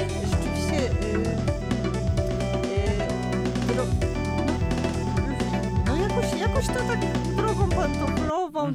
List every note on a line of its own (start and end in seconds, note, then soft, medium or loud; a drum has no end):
0.00 8.30 G3 medium
0.00 8.30 F#4 medium
0.00 0.31 F#5 medium
0.00 swell medium
0.09 0.20 E1 loud
0.09 0.18 G3 medium
0.09 open hi-hat medium
0.23 0.30 E1 medium
0.32 1.21 E1 loud
0.32 0.44 E3 loud
0.32 0.46 G3 medium
0.32 0.46 E4 medium
0.32 0.46 F#4 medium
0.32 0.46 D5 medium
0.32 4.00 E5 medium
0.32 kick loud
0.32 ride medium
0.45 0.78 D4 medium
0.45 snare soft
0.56 ride medium
0.68 0.79 G3 medium
0.68 0.79 E4 medium
0.68 0.79 F#4 medium
0.68 0.79 D5 medium
0.68 ride soft
0.78 0.87 B3 medium
0.78 snare loud
0.78 ride medium
0.92 1.24 E3 medium
0.92 kick medium
1.02 ride medium
1.15 1.25 G3 medium
1.15 1.25 E4 medium
1.15 1.25 F#4 medium
1.15 1.25 E5 medium
1.25 1.67 E1 loud
1.25 1.33 E3 medium
1.25 ride medium
1.38 snare soft
1.48 1.61 G3 medium
1.48 1.56 D4 medium
1.48 1.61 E4 medium
1.48 1.61 F#4 medium
1.48 1.61 D5 medium
1.48 kick loud
1.48 ride medium
1.61 1.70 B3 medium
1.71 2.59 B1 loud
1.71 1.79 B3 medium
1.71 snare loud
1.71 ride medium
1.84 1.94 G3 loud
1.84 1.94 E4 medium
1.84 1.94 F#4 medium
1.84 1.94 D5 loud
1.84 snare soft
1.94 1.99 A3 loud
1.94 ride medium
2.07 kick medium
2.17 2.30 G3 medium
2.17 2.30 E4 medium
2.17 2.30 F#4 medium
2.17 2.30 D5 medium
2.17 kick loud
2.17 ride medium
2.31 snare medium
2.40 2.85 G3 loud
2.40 snare medium
2.40 ride medium
2.53 2.63 G3 medium
2.53 2.63 E4 medium
2.53 2.63 F#4 medium
2.53 2.63 D5 medium
2.53 snare soft
2.63 snare loud
2.63 ride medium
2.76 kick medium
2.86 3.05 B1 medium
2.86 2.91 A3 loud
2.86 kick loud
2.86 ride medium
3.00 3.10 G3 medium
3.00 3.44 B3 medium
3.00 3.10 E4 medium
3.00 3.10 F#4 medium
3.00 3.10 E5 loud
3.00 snare soft
3.09 3.98 B1 loud
3.09 ride medium
3.23 ride soft
3.32 3.46 G3 medium
3.32 3.46 E4 medium
3.32 3.46 F#4 medium
3.32 3.46 D5 medium
3.32 ride medium
3.45 snare loud
3.55 snare medium
3.55 ride medium
3.62 snare medium
3.62 ride medium
3.69 3.79 G3 loud
3.69 3.78 G3 loud
3.69 3.79 E4 medium
3.69 3.79 F#4 medium
3.69 3.79 D5 loud
3.69 snare medium
3.69 ride medium
3.73 snare medium
3.73 ride medium
3.79 3.84 A3 loud
3.79 open hi-hat medium
3.92 kick loud
4.01 4.90 E1 loud
4.01 4.14 E3 loud
4.01 4.15 G3 medium
4.01 4.15 E4 medium
4.01 4.15 F#4 medium
4.01 4.15 D5 medium
4.01 7.70 A5 medium
4.01 kick loud
4.01 ride medium
4.15 4.47 D4 medium
4.15 snare soft
4.25 ride medium
4.38 4.48 G3 medium
4.38 4.48 E4 medium
4.38 4.48 F#4 medium
4.38 4.48 D5 loud
4.38 ride soft
4.48 4.56 B3 medium
4.48 snare loud
4.48 ride medium
4.61 4.93 E3 medium
4.61 kick loud
4.71 snare medium
4.71 ride medium
4.78 snare medium
4.78 ride medium
4.84 4.94 G3 medium
4.84 4.94 E4 medium
4.84 4.94 F#4 medium
4.84 4.94 E5 loud
4.84 snare medium
4.84 ride medium
4.89 snare medium
4.89 ride medium
4.94 5.36 E1 loud
4.94 5.02 E3 medium
4.94 ride medium
5.07 snare soft
5.17 5.30 G3 medium
5.17 5.25 D4 medium
5.17 5.30 E4 medium
5.17 5.30 F#4 medium
5.17 5.30 D5 medium
5.17 kick loud
5.17 ride medium
5.31 5.39 B3 medium
5.40 6.29 B1 loud
5.40 5.49 B3 medium
5.40 snare loud
5.40 ride medium
5.53 5.63 G3 loud
5.53 5.63 E4 medium
5.53 5.63 F#4 medium
5.53 5.63 D5 loud
5.53 snare soft
5.63 5.68 A3 loud
5.63 ride medium
5.76 kick loud
5.86 6.00 G3 medium
5.86 6.00 E4 medium
5.86 6.00 F#4 medium
5.86 6.00 D5 medium
5.86 kick loud
5.86 ride medium
5.99 snare medium
6.09 6.55 G3 loud
6.09 snare medium
6.09 ride medium
6.22 6.33 G3 medium
6.22 6.33 E4 medium
6.22 6.33 F#4 medium
6.22 6.33 D5 loud
6.22 snare medium
6.32 snare loud
6.32 ride medium
6.46 kick medium
6.55 6.74 B1 medium
6.55 6.60 A3 medium
6.55 kick medium
6.55 ride medium
6.69 6.79 G3 medium
6.69 7.13 B3 medium
6.69 6.79 E4 medium
6.69 6.79 F#4 medium
6.69 6.79 E5 medium
6.69 snare soft
6.79 7.67 B1 loud
6.79 ride medium
6.92 ride soft
7.02 7.15 G3 medium
7.02 7.15 E4 medium
7.02 7.15 F#4 medium
7.02 7.15 E5 loud
7.02 ride medium
7.15 snare loud
7.24 ride medium
7.38 7.47 G3 loud
7.38 7.56 G3 medium
7.38 7.56 E4 medium
7.38 7.56 F#4 medium
7.38 7.56 D5 medium
7.38 snare medium
7.48 7.53 A3 loud
7.48 open hi-hat medium
7.61 kick loud
7.71 8.30 E1 loud
7.71 7.83 E3 loud
7.71 7.84 G3 medium
7.71 7.84 E4 medium
7.71 7.84 F#4 medium
7.71 7.84 D5 medium
7.71 8.30 E5 medium
7.71 kick loud
7.71 ride medium
7.84 8.16 D4 medium
7.84 snare soft
7.94 ride medium
8.07 8.17 G3 medium
8.07 8.17 E4 medium
8.07 8.17 F#4 medium
8.07 8.17 D5 loud
8.07 ride soft
8.17 8.25 B3 medium
8.17 snare loud
8.17 ride medium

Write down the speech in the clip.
Rzeczywiście... Yy, mhm. yy, dro, no, jejku, no jakoś, jakoś to tak drogą pantoflową, Mhm.